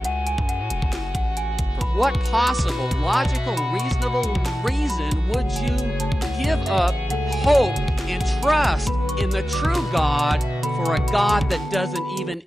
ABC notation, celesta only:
X:1
M:4/4
L:1/8
Q:1/4=136
K:Bdor
V:1 name="Celesta"
f g f3 f g2 | b c' z d' b2 a z | b c' b2 a2 b z | f g z a f2 e z |
f g f3 f g2 | b c' z d' b2 a z | b c' b2 a2 b z |]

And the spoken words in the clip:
For what possible, logical, reasonable reason would you give up hope and trust in the true God for a God that doesn't even